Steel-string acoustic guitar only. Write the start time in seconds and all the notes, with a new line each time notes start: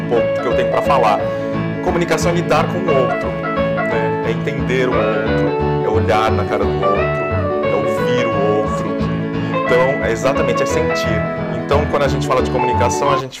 0.03 A3 C#4 E4
0.16 A2 E3 A3 C#4 E4
0.37 A3 C#4 E4
0.49 E3 A3 C#4 E4
0.71 A3 C#4 E4
0.83 A2 E3 A3 C#4 E4
1.05 A3 C#4 E4
1.18 A2 E3 A3 C#4 E4
1.39 A3 C#4 E4
1.52 A2 E3 A3 C#4 E4
1.73 A3 C#4 E4
1.86 E3 A3 C#4 E4
2.07 A3 C#4 E4
2.20 A2 E3 A3 C#4 E4
2.41 A3 C#4 E4
2.54 A2 E3 A3 C#4 E4
2.74 A3 C#4 E4
2.88 A2 E3 A3 C#4 E4
3.09 A3 C#4 E4
3.21 E3 A3 C#4 E4
3.43 A3 C#4 E4
3.55 A2 E3 A3 C#4 E4
3.76 A3 C#4 E4
3.90 A2 E3 A3 C#4 E4
4.10 A3 C#4 E4
4.23 A2 E3 A3 C#4 E4
4.44 A3 C#4 E4
4.57 E3 A3 C#4 E4
4.78 A3 C#4 E4
4.91 A2 E3 A3 C#4 E4
5.12 A3 C#4 E4
5.26 D3 A3 D4 F#4
5.46 A3 D4 F#4
5.59 D3 A3 D4 F#4
5.80 A3 D4 F#4
5.93 D3 A3 D4 F#4
6.14 A3 D4 F#4
6.27 D3 A3 D4 F#4
6.48 A3 D4 F#4
6.61 D3 A3 D4 F#4
6.81 A3 D4 F#4
6.95 D3 A3 D4 F#4
7.16 A3 D4 F#4
7.29 D3 A3 D4 F#4
7.50 A3 D4 F#4
7.63 D3 A3 D4 F#4
7.84 A3 D4 F#4
7.97 A2 E3 A3 C#4 E4
8.18 A3 C#4 E4
8.30 A2 E3 A3 C#4 E4
8.51 A3 C#4 E4
8.64 E3 A3 C#4 E4
8.85 A3 C#4 E4
8.99 A2 E3 A3 C#4 E4
9.19 A3 C#4 E4
9.33 A2 E3 A3 C#4 E4
9.54 A3 C#4 E4
9.66 A2 E3 A3 C#4 E4
9.88 A3 C#4 E4
10.01 E3 A3 C#4 E4
10.22 A3 C#4 E4
10.35 A2 E3 A3 C#4 E4
10.55 A3 C#4 E4
10.69 E2 B2 E3 G#3 B3 E4
10.89 E3 G#3 B3 E4
11.03 E2 B2 E3 G#3 B3 E4
11.23 E3 G#3 B3 E4
11.36 E3 G#3 B3 E4
11.57 E3 G#3 B3 E4
11.70 E2 B2 E3 G#3 B3 E4
11.91 E3 G#3 B3 E4
12.04 D3 A3 D4 F#4
12.24 A3 D4 F#4
12.37 D3 A3 D4 F#4
12.58 A3 D4 F#4
12.71 D3 A3 D4 F#4
12.92 A3 D4 F#4
13.06 D3 A3 D4 F#4